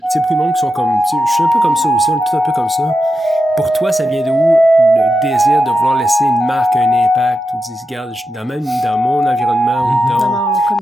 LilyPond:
\new Staff \with { instrumentName = "Flute" } { \time 6/8 \key fis \mixolydian \tempo 4. = 56 fis''4 gis''8 ais''4 gis''8 | fis''4 e''8 dis''4. | e''4 fis''8 gis''8 ais''8 gis''8 | fis''4. r4. |
fis''4 gis''8 ais''4 gis''8 | }